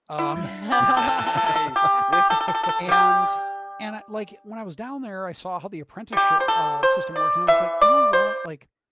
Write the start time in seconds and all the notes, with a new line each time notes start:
0.19 E4
0.72 G4
0.97 A4
1.08 A4
1.18 A4
1.26 A4
1.37 A4
1.46 A4
1.56 A4
1.76 G4
2.13 G4
2.30 A4
2.40 A4
2.48 A4
2.55 A4
2.63 A4
2.69 A4
2.88 G3 G4
6.13 G3
6.17 G4
6.40 C5
6.48 A4
6.83 C5
7.16 D5
7.47 E3 E5
7.82 D5
8.13 C5